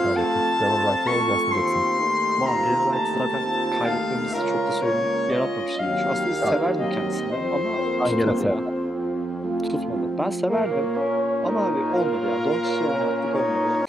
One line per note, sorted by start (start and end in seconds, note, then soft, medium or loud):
0.00 1.49 F2 soft
0.00 0.17 C4 soft
0.00 0.19 F4 soft
0.00 0.18 F5 medium
0.16 0.48 A3 soft
0.16 0.61 A4 soft
0.16 1.09 A5 medium
0.62 1.08 C4 soft
0.62 1.09 F4 soft
1.07 1.52 A3 soft
1.07 1.52 A4 soft
1.07 1.54 C#6 medium
1.52 4.29 D#2 soft
1.52 2.01 C4 soft
1.52 2.01 F4 soft
1.52 2.48 C6 medium
1.99 2.48 A3 soft
1.99 2.49 D#4 soft
2.46 2.93 C4 soft
2.46 2.95 F4 soft
2.46 2.92 A#5 medium
2.92 3.38 A3 soft
2.92 3.27 D#4 soft
2.92 3.87 A5 medium
3.39 3.87 C4 soft
3.39 3.89 F4 soft
3.85 4.32 A3 soft
3.85 4.34 D#4 soft
3.85 4.35 F5 medium
4.33 5.47 C#2 soft
4.33 4.83 C#4 soft
4.33 4.84 F4 soft
4.33 4.83 A#4 medium
4.81 5.31 A#3 soft
4.81 5.31 C#4 soft
4.81 5.32 C#5 medium
5.29 5.77 C#4 soft
5.29 5.78 F4 soft
5.29 5.81 D#5 soft
5.78 7.26 D#2 soft
5.78 6.29 F#3 soft
5.78 6.29 C4 soft
5.78 6.61 F5 medium
6.27 6.80 A#3 soft
6.27 6.80 D#4 soft
6.78 7.15 F#3 soft
6.78 7.31 C4 soft
6.78 7.30 D#5 soft
7.30 10.11 F2 soft
7.30 7.87 C4 soft
7.30 7.86 C4 soft
7.30 8.88 C5 soft
7.85 8.40 A#3 soft
8.38 8.89 C4 soft
8.38 8.91 C4 soft
8.90 9.46 F3 soft
8.90 9.45 C4 soft
9.43 10.00 A3 soft
9.43 9.99 F4 soft
9.97 10.48 F3 soft
9.97 10.33 C4 soft
10.48 13.86 A#2 soft
10.48 10.98 A#3 medium
10.48 10.73 A#4 soft
10.71 10.97 C#5 soft
10.95 11.46 C#4 medium
10.95 11.21 A#4 soft
11.20 11.44 C#5 soft
11.45 11.95 D#4 medium
11.45 11.70 A#4 soft
11.68 11.93 C#5 soft
11.92 12.87 F4 medium
11.92 12.17 A#4 soft
11.92 13.30 A#4 medium
12.16 12.39 C#5 soft
12.40 12.66 A#4 soft
12.64 12.89 C#5 soft
12.87 13.35 C#4 medium
12.87 13.14 A#4 soft
13.12 13.34 C#5 soft
13.34 13.83 D#4 medium
13.34 13.86 C#5 medium
13.34 13.59 C#5 soft
13.58 13.83 B4 soft
13.81 13.86 C#4 medium
13.81 13.86 C#5 soft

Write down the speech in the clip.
kaybettik. Dylan Wright ve Justin Jackson. Vay Dylan Wright'ı zaten kaybetmemiz çok da sorun yaratmamıştı diye düşünüyorum. Aslında Ya. severdim kendisine ama Ben tutmadı ya. Tutmadı. Ben severdim ama abi olmadı ya. Doncic'i oynattık olmadı. Tek